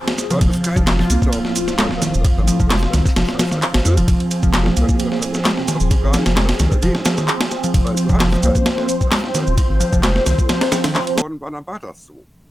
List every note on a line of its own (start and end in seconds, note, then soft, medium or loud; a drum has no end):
0.00 11.22 F3 medium
0.00 11.22 C4 medium
0.00 0.40 G#4 medium
0.08 snare loud
0.08 ride medium
0.18 snare soft
0.18 shaker medium
0.30 0.75 F3 loud
0.30 ride medium
0.30 shaker soft
0.41 0.49 F1 loud
0.41 4.06 F4 medium
0.41 kick loud
0.41 ride medium
0.41 shaker soft
0.53 ride soft
0.64 ride medium
0.64 shaker medium
0.76 1.03 F1 medium
0.76 0.86 F3 medium
0.76 kick medium
0.76 shaker soft
0.87 0.98 F3 medium
0.87 snare loud
0.87 clap loud
0.87 ride medium
0.87 shaker soft
0.99 1.09 F3 loud
0.99 snare soft
1.10 1.17 C2 medium
1.10 1.55 A#3 medium
1.10 ride medium
1.10 shaker medium
1.22 kick loud
1.22 shaker soft
1.33 ride medium
1.33 shaker soft
1.45 snare soft
1.56 ride medium
1.56 shaker medium
1.68 snare soft
1.68 shaker soft
1.79 1.85 G#3 medium
1.79 snare loud
1.79 clap loud
1.79 ride medium
1.79 shaker soft
1.91 snare soft
2.02 2.13 D#3 medium
2.02 snare soft
2.02 ride medium
2.02 shaker medium
2.14 2.24 D#1 medium
2.14 shaker soft
2.25 2.34 G#1 soft
2.25 kick loud
2.25 ride medium
2.25 shaker soft
2.38 2.51 G#1 medium
2.48 2.59 F3 loud
2.48 ride medium
2.48 shaker medium
2.60 2.87 F1 medium
2.60 2.70 F3 medium
2.60 kick medium
2.60 shaker soft
2.70 2.77 G#3 medium
2.70 snare loud
2.70 clap loud
2.70 ride medium
2.70 shaker soft
2.83 snare medium
2.93 3.01 C2 loud
2.93 3.05 D#3 medium
2.93 snare medium
2.93 ride medium
2.93 shaker medium
3.06 kick loud
3.06 shaker soft
3.16 3.24 F1 medium
3.16 3.27 F3 medium
3.16 snare loud
3.16 ride medium
3.16 shaker soft
3.29 snare medium
3.39 3.50 F3 loud
3.39 snare loud
3.39 ride medium
3.39 shaker medium
3.51 3.62 D#3 medium
3.51 snare soft
3.51 shaker soft
3.62 clap loud
3.62 ride medium
3.62 shaker soft
3.74 3.81 G#1 loud
3.74 snare loud
3.74 ride medium
3.85 3.99 F2 medium
3.85 snare soft
3.85 shaker medium
3.97 4.04 D#1 loud
3.97 4.42 F3 loud
3.97 ride medium
3.97 shaker soft
4.08 4.15 F1 loud
4.08 7.73 G#4 medium
4.08 kick loud
4.08 ride medium
4.08 shaker soft
4.20 ride soft
4.31 ride medium
4.31 shaker medium
4.43 4.70 F1 medium
4.43 4.53 F3 medium
4.43 kick medium
4.43 shaker soft
4.54 4.65 F3 medium
4.54 snare loud
4.54 clap loud
4.54 ride medium
4.54 shaker soft
4.66 4.75 F3 loud
4.66 snare medium
4.77 4.84 C2 medium
4.77 5.21 A#3 medium
4.77 ride medium
4.77 shaker medium
4.89 kick loud
4.89 shaker soft
4.99 ride medium
4.99 shaker soft
5.12 snare soft
5.22 ride medium
5.22 shaker medium
5.34 snare soft
5.34 shaker soft
5.45 5.52 G#3 medium
5.45 snare loud
5.45 clap loud
5.45 ride medium
5.45 shaker soft
5.57 snare soft
5.68 5.80 D#3 medium
5.68 snare soft
5.68 ride medium
5.68 shaker medium
5.80 5.90 D#1 medium
5.80 shaker soft
5.91 6.01 G#1 soft
5.91 kick loud
5.91 ride medium
5.91 shaker soft
6.03 6.16 G#1 medium
6.13 6.25 F3 loud
6.13 snare loud
6.13 ride medium
6.13 shaker medium
6.26 6.53 F1 medium
6.26 6.36 F3 medium
6.26 snare loud
6.26 ride medium
6.26 shaker soft
6.36 6.43 G#3 medium
6.36 snare loud
6.36 clap loud
6.36 ride medium
6.36 shaker soft
6.49 snare loud
6.49 ride medium
6.59 6.67 C2 loud
6.59 6.72 D#3 medium
6.59 snare medium
6.59 ride medium
6.59 shaker medium
6.72 kick loud
6.72 shaker soft
6.82 6.90 F1 medium
6.82 6.93 F3 medium
6.82 ride medium
6.82 shaker soft
6.95 snare medium
7.05 7.17 F3 loud
7.05 snare loud
7.05 ride medium
7.05 shaker medium
7.17 7.28 D#3 medium
7.17 snare soft
7.17 shaker soft
7.28 clap loud
7.28 ride medium
7.28 shaker soft
7.41 snare loud
7.41 ride medium
7.51 snare soft
7.51 shaker medium
7.64 8.08 F3 loud
7.64 ride medium
7.64 shaker soft
7.73 7.82 F1 loud
7.73 11.22 C5 medium
7.73 kick loud
7.73 ride medium
7.73 shaker soft
7.87 ride soft
7.97 ride medium
7.97 shaker medium
8.09 8.36 F1 medium
8.09 8.19 F3 medium
8.09 kick loud
8.09 shaker soft
8.20 8.31 F3 medium
8.20 snare loud
8.20 clap loud
8.20 ride medium
8.20 shaker soft
8.33 8.42 F3 loud
8.33 snare medium
8.43 8.50 C2 loud
8.43 8.88 A#3 medium
8.43 ride medium
8.43 shaker medium
8.55 kick medium
8.55 shaker soft
8.66 snare loud
8.66 ride medium
8.66 shaker soft
8.78 snare soft
8.89 ride medium
8.89 shaker medium
9.01 kick medium
9.01 shaker soft
9.12 9.18 G#3 medium
9.12 snare loud
9.12 clap loud
9.12 ride medium
9.12 shaker soft
9.24 snare soft
9.35 9.46 D#3 medium
9.35 snare soft
9.35 ride medium
9.35 shaker medium
9.47 9.57 D#1 medium
9.47 shaker soft
9.58 9.67 G#1 soft
9.58 kick loud
9.58 ride medium
9.58 shaker soft
9.69 9.83 G#1 medium
9.80 9.91 F3 loud
9.80 ride medium
9.80 shaker medium
9.92 10.20 F1 medium
9.92 10.03 F3 medium
9.92 kick loud
9.92 shaker soft
10.03 10.10 G#3 medium
10.03 snare loud
10.03 clap loud
10.03 ride medium
10.03 shaker soft
10.16 snare medium
10.26 10.34 C2 medium
10.26 10.38 D#3 medium
10.26 snare medium
10.26 ride medium
10.26 shaker medium
10.39 kick loud
10.39 shaker soft
10.49 10.59 F3 medium
10.49 snare loud
10.49 ride medium
10.49 shaker soft
10.61 snare loud
10.61 ride medium
10.72 10.83 F3 loud
10.72 snare loud
10.72 ride medium
10.72 shaker medium
10.84 10.95 D#3 medium
10.84 snare loud
10.84 ride medium
10.84 shaker soft
10.95 snare soft
10.95 clap loud
10.95 shaker soft
11.07 ride medium
11.18 snare loud
11.18 ride medium
11.18 shaker medium